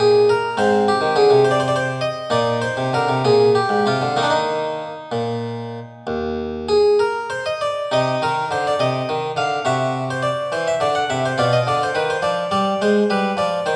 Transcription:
0.00 0.30 A#2 medium
0.00 0.53 D#4 soft
0.00 0.29 G#4 medium
0.29 0.58 A#4 medium
0.57 0.89 G#2 medium
0.57 2.27 C4 soft
0.57 0.83 C5 medium
0.88 1.16 G4 medium
1.01 1.15 D#3 medium
1.16 1.29 D3 medium
1.16 1.40 G#4 medium
1.30 2.03 C3 medium
1.45 1.52 C5 medium
1.51 1.60 D5 medium
1.60 1.68 C5 medium
1.68 1.76 D5 medium
1.76 1.98 C5 loud
2.01 2.31 D#5 medium
2.30 2.64 A#2 medium
2.30 3.19 D#4 soft
2.30 2.57 D5 medium
2.62 2.88 C5 medium
2.77 2.92 C3 medium
2.93 3.08 D3 medium
2.93 3.20 A#4 medium
3.09 3.23 C3 soft
3.25 3.57 A#2 soft
3.25 3.50 G#4 medium
3.55 3.86 G4 medium
3.69 3.84 G#2 soft
3.86 4.00 C3 soft
3.86 4.17 F4 medium
4.01 4.16 D3 soft
4.16 4.82 D#3 soft
4.16 4.92 A#3 soft
4.16 4.24 D#4 medium
4.23 4.31 D4 medium
4.30 7.61 D#4 medium
5.12 5.78 A#2 soft
6.07 6.72 D#2 soft
6.69 6.99 G#4 medium
6.99 7.30 A#4 medium
7.30 7.46 C5 medium
7.46 7.62 D#5 medium
7.61 7.92 D5 medium
7.91 8.13 C3 soft
7.91 9.61 D#4 soft
7.91 8.22 D#5 medium
8.22 8.43 D#3 soft
8.22 8.47 A#4 medium
8.51 8.72 D3 soft
8.51 8.66 C5 medium
8.67 8.81 D5 medium
8.80 9.00 C3 soft
8.80 9.29 D#5 medium
9.09 9.30 D#3 soft
9.37 9.57 D3 soft
9.37 9.66 F5 medium
9.65 10.27 C3 soft
9.65 11.34 F#4 soft
9.65 10.02 E5 medium
10.10 10.24 C5 medium
10.23 10.52 D5 medium
10.52 10.73 E3 soft
10.52 10.67 C5 medium
10.68 10.82 E5 medium
10.80 11.01 D3 soft
10.80 10.96 D5 medium
10.95 11.10 F#5 medium
11.10 11.30 C3 soft
11.10 11.24 E5 medium
11.26 11.39 C5 medium
11.38 11.58 B2 soft
11.38 13.76 F4 soft
11.38 11.52 D5 medium
11.53 11.66 D#5 medium
11.67 11.87 D3 medium
11.67 11.81 D5 medium
11.83 11.96 C5 medium
11.95 12.15 D#3 soft
11.95 12.09 B4 medium
12.10 12.23 C5 medium
12.22 12.43 F3 medium
12.22 12.50 D5 medium
12.51 12.72 G3 medium
12.51 12.80 D5 medium
12.82 13.02 G#3 soft
12.82 13.10 C5 medium
13.10 13.30 G3 soft
13.10 13.38 B4 medium
13.37 13.58 F3 soft
13.37 13.66 D5 medium
13.66 13.76 D#3 soft
13.66 13.76 C5 medium

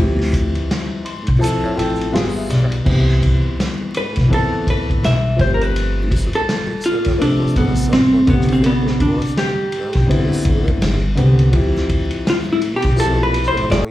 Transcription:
0.00 0.50 D2 medium
0.00 1.06 F3 medium
0.00 1.07 C4 medium
0.00 1.08 E4 medium
0.00 1.08 G4 medium
0.20 snare soft
0.33 kick medium
0.33 ride medium
0.55 ride soft
0.71 snare loud
0.71 hi-hat pedal soft
0.71 ride medium
1.05 1.39 C6 medium
1.05 ride soft
1.27 1.41 B1 medium
1.27 kick medium
1.27 ride soft
1.39 1.70 F3 medium
1.39 1.70 C4 medium
1.39 1.71 E4 medium
1.39 1.72 A4 medium
1.39 1.75 A5 medium
1.44 ride medium
1.63 muted upright bass stroke soft
1.75 2.10 A1 medium
1.75 2.13 F3 medium
1.75 2.13 C4 medium
1.75 2.14 E4 medium
1.75 2.15 A4 medium
1.75 2.11 G5 medium
1.75 ride medium
2.01 ride soft
2.12 2.46 G1 medium
2.12 2.74 G3 medium
2.12 2.74 B3 medium
2.12 2.75 F4 medium
2.12 2.76 G#4 medium
2.12 2.35 F5 medium
2.12 hi-hat pedal medium
2.12 ride medium
2.16 snare loud
2.36 2.49 E5 medium
2.50 2.83 B1 medium
2.50 2.84 D5 medium
2.50 snare soft
2.50 ride medium
2.72 ride soft
2.84 3.39 C2 medium
2.84 3.96 E3 medium
2.84 3.96 B3 medium
2.84 3.97 C4 medium
2.84 3.97 G4 medium
2.84 kick loud
2.84 crash loud
3.22 kick medium
3.22 ride medium
3.60 snare loud
3.60 hi-hat pedal soft
3.60 ride medium
3.94 4.30 B4 medium
3.94 ride medium
4.16 4.30 B1 medium
4.16 kick medium
4.16 snare soft
4.16 ride soft
4.28 5.14 E3 medium
4.28 5.15 B3 medium
4.28 5.16 C4 medium
4.28 5.16 A4 medium
4.28 kick medium
4.33 4.66 A4 medium
4.33 ride medium
4.53 muted upright bass stroke soft
4.67 5.00 A1 medium
4.67 5.02 B4 medium
4.67 kick medium
4.67 ride medium
4.90 kick medium
4.90 ride soft
5.03 5.36 B1 medium
5.03 5.41 E5 medium
5.03 snare loud
5.03 hi-hat pedal soft
5.03 ride medium
5.36 6.24 G1 medium
5.36 6.55 F3 medium
5.36 6.56 A3 medium
5.36 6.56 C4 medium
5.36 6.57 G4 medium
5.36 kick loud
5.36 ride medium
5.41 5.53 C5 medium
5.41 snare soft
5.54 5.63 A#4 medium
5.61 6.35 B4 loud
5.61 ride soft
5.76 ride medium
6.11 kick medium
6.11 ride medium
6.33 6.86 A4 loud
6.33 ride soft
6.49 snare loud
6.49 hi-hat pedal soft
6.49 ride medium
6.84 7.19 F4 medium
6.84 ride medium
7.05 kick medium
7.05 snare soft
7.05 ride soft
7.18 8.05 C3 medium
7.18 8.04 F3 medium
7.18 8.04 A3 medium
7.18 7.54 D4 loud
7.18 8.06 A4 medium
7.18 ride medium
7.42 muted upright bass stroke medium
7.56 7.89 A1 medium
7.56 7.92 B3 medium
7.56 kick medium
7.56 ride medium
7.92 8.25 G1 medium
7.92 8.29 C4 medium
7.92 snare loud
7.92 hi-hat pedal medium
7.92 ride medium
8.26 9.13 A1 loud
8.26 9.46 C3 medium
8.26 9.45 D3 medium
8.26 9.45 B3 medium
8.26 8.52 B3 medium
8.26 9.47 G4 medium
8.26 kick loud
8.26 ride medium
8.48 8.65 C4 medium
8.48 ride soft
8.64 9.01 B3 medium
8.64 ride medium
8.87 snare soft
9.00 9.38 D4 medium
9.00 kick medium
9.00 ride medium
9.22 ride soft
9.37 10.42 G4 medium
9.37 snare loud
9.37 hi-hat pedal soft
9.37 ride medium
9.72 ride medium
9.93 10.08 B1 medium
9.93 kick medium
9.93 snare soft
9.93 ride soft
10.07 10.93 D3 medium
10.07 10.93 B3 medium
10.07 10.94 C4 medium
10.07 10.95 E4 medium
10.07 kick medium
10.11 ride medium
10.31 muted upright bass stroke soft
10.45 10.78 A1 medium
10.45 kick loud
10.45 ride medium
10.68 kick medium
10.68 ride soft
10.82 11.14 G1 medium
10.82 snare loud
10.82 hi-hat pedal soft
10.82 ride medium
11.15 11.51 C2 medium
11.15 11.46 D3 medium
11.15 11.47 B3 medium
11.15 11.47 C4 medium
11.15 11.48 G4 medium
11.15 ride medium
11.39 ride soft
11.52 12.06 D2 medium
11.52 12.63 F3 medium
11.52 12.64 C4 medium
11.52 12.64 E4 medium
11.52 12.65 G4 medium
11.52 kick loud
11.52 ride medium
11.76 snare soft
11.89 kick medium
11.89 ride medium
12.11 ride soft
12.27 12.36 F4 medium
12.27 snare loud
12.27 hi-hat pedal medium
12.27 ride medium
12.52 12.59 E4 medium
12.61 ride medium
12.76 12.99 G4 medium
12.82 13.49 B1 medium
12.82 kick medium
12.82 snare soft
12.82 ride medium
12.96 13.70 F3 medium
12.96 13.70 C4 medium
12.96 13.71 E4 medium
12.96 13.71 G4 medium
12.96 13.22 A4 loud
12.96 ride medium
13.23 13.47 B4 loud
13.34 ride medium
13.48 13.70 C5 loud
13.57 13.69 A1 medium
13.57 ride soft
13.68 13.85 G1 loud
13.68 13.85 G3 medium
13.68 13.85 B3 medium
13.68 13.85 F4 medium
13.68 13.85 D5 loud
13.68 snare loud
13.68 hi-hat pedal soft
13.68 ride medium
13.73 13.85 G#4 medium

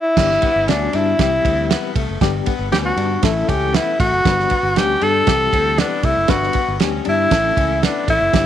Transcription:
0.00 0.71 E4 loud
0.16 0.36 G1 loud
0.16 0.48 D3 medium
0.16 0.49 G3 medium
0.16 0.49 B3 medium
0.16 0.49 D4 medium
0.16 0.49 G4 medium
0.16 kick loud
0.16 snare loud
0.16 crash loud
0.31 snare soft
0.42 0.63 B3 medium
0.42 kick loud
0.42 ride medium
0.56 0.69 G1 medium
0.67 0.87 D2 medium
0.67 1.20 D3 medium
0.67 1.18 G3 medium
0.67 1.20 B3 medium
0.67 0.89 C#4 medium
0.67 0.96 D4 loud
0.67 1.20 D4 medium
0.67 1.20 F#4 medium
0.67 snare medium
0.67 ride medium
0.93 1.13 G2 medium
0.93 1.15 D4 medium
0.93 1.97 E4 loud
0.93 ride medium
1.19 1.38 C2 loud
1.19 2.01 E3 medium
1.19 2.01 G3 medium
1.19 2.01 C4 medium
1.19 2.01 E4 medium
1.19 2.02 G4 medium
1.19 kick loud
1.19 snare loud
1.19 ride medium
1.45 1.73 D2 medium
1.45 1.66 C4 medium
1.45 kick loud
1.45 ride medium
1.70 1.91 B3 medium
1.70 snare loud
1.70 ride medium
1.96 2.05 C2 loud
1.96 2.17 A3 medium
1.96 kick loud
1.96 ride medium
2.09 2.18 F#1 medium
2.21 2.40 G1 loud
2.21 2.53 D3 medium
2.21 2.53 G3 medium
2.21 2.53 B3 medium
2.21 2.53 D4 medium
2.21 2.53 G4 loud
2.21 kick loud
2.21 snare loud
2.21 ride medium
2.46 2.67 B3 medium
2.46 kick loud
2.46 ride medium
2.59 2.69 G1 loud
2.71 2.91 D2 medium
2.71 3.23 D3 medium
2.71 3.23 G3 medium
2.71 3.23 B3 medium
2.71 2.93 C#4 medium
2.71 3.24 D4 medium
2.71 2.78 G4 medium
2.71 3.24 B4 medium
2.71 snare medium
2.71 ride medium
2.85 3.27 F#4 medium
2.97 3.16 G2 medium
2.97 3.19 D4 medium
2.97 ride medium
3.22 3.42 A1 loud
3.22 4.04 E3 medium
3.22 4.05 A3 medium
3.22 4.05 C#4 medium
3.22 4.05 E4 medium
3.22 3.51 E4 medium
3.22 4.05 A4 medium
3.22 kick loud
3.22 snare loud
3.22 ride medium
3.48 3.77 C#2 medium
3.48 3.70 C#4 medium
3.48 3.77 G4 loud
3.48 kick loud
3.48 ride medium
3.73 3.95 B3 medium
3.73 3.99 E4 loud
3.73 snare loud
3.73 ride medium
4.00 4.09 A1 medium
4.00 4.21 A3 medium
4.00 4.79 F#4 loud
4.00 kick loud
4.00 ride medium
4.12 4.22 F#1 medium
4.25 4.44 G1 loud
4.25 4.57 D3 medium
4.25 4.57 G3 medium
4.25 4.57 B3 medium
4.25 4.57 D4 medium
4.25 4.57 B4 medium
4.25 kick loud
4.25 snare loud
4.25 ride medium
4.39 snare soft
4.50 4.72 B3 medium
4.50 kick medium
4.50 ride medium
4.63 4.77 G1 loud
4.76 4.95 D2 medium
4.76 5.27 D3 medium
4.76 5.26 G3 medium
4.76 5.28 B3 medium
4.76 4.97 C#4 medium
4.76 5.28 D4 medium
4.76 5.04 G4 loud
4.76 5.27 G4 medium
4.76 snare medium
4.76 ride medium
5.01 5.21 G2 loud
5.01 5.23 D4 medium
5.01 5.80 A4 loud
5.01 ride medium
5.26 5.46 C2 loud
5.26 6.08 E3 medium
5.26 6.09 G3 medium
5.26 6.09 C4 medium
5.26 6.09 E4 medium
5.26 6.09 G4 medium
5.26 kick loud
5.26 snare loud
5.26 ride medium
5.53 5.81 D2 medium
5.53 5.74 C4 medium
5.53 kick medium
5.53 ride medium
5.78 6.00 B3 medium
5.78 6.06 D4 loud
5.78 snare loud
5.78 ride medium
6.03 6.13 C2 loud
6.03 6.25 A3 medium
6.03 6.32 E4 medium
6.03 kick loud
6.03 ride medium
6.17 6.26 F#1 medium
6.28 6.48 G1 loud
6.28 6.60 D3 medium
6.28 6.61 G3 medium
6.28 6.61 B3 medium
6.28 6.61 D4 medium
6.28 6.79 F#4 loud
6.28 6.61 B4 medium
6.28 kick loud
6.28 snare loud
6.28 ride medium
6.43 snare soft
6.53 6.76 B3 medium
6.53 kick medium
6.53 ride medium
6.68 6.77 G1 loud
6.80 6.99 D2 medium
6.80 7.31 D3 medium
6.80 7.31 G3 medium
6.80 7.31 B3 medium
6.80 7.01 C#4 medium
6.80 7.31 D4 medium
6.80 7.32 G4 medium
6.80 snare loud
6.80 ride medium
7.05 7.25 G2 medium
7.05 7.27 D4 medium
7.05 ride medium
7.09 7.86 E4 loud
7.31 7.50 A1 loud
7.31 8.13 E3 medium
7.31 8.13 A3 medium
7.31 8.13 C#4 medium
7.31 8.13 E4 medium
7.31 8.13 A4 medium
7.31 kick loud
7.31 snare loud
7.31 ride medium
7.57 7.85 C#2 medium
7.57 7.78 C#4 medium
7.57 kick loud
7.57 ride medium
7.83 8.03 B3 medium
7.83 8.09 D4 loud
7.83 snare loud
7.83 ride medium
8.08 8.17 A1 medium
8.08 8.29 A3 medium
8.08 8.46 E4 loud
8.08 kick medium
8.08 ride medium
8.20 8.30 F#1 medium
8.33 8.46 G1 loud
8.33 8.46 D3 medium
8.33 8.46 G3 medium
8.33 8.46 B3 medium
8.33 8.46 D4 medium
8.33 8.46 G4 medium
8.33 kick loud
8.33 snare loud
8.33 ride medium
8.33 tambourine soft

